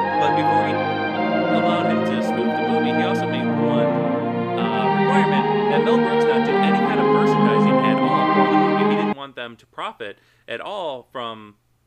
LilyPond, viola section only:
\new Staff \with { instrumentName = "Viola section" } { \time 6/8 \key ees \major \tempo 4. = 53 << { ees'4. ees'4. | ees'4. bes8 c'8 bes8 | r4. bes4. | c'4. ees'4. | } \\ { ees8. ees8. fis4. | bes4. r4. | r2. | r2. | } >> }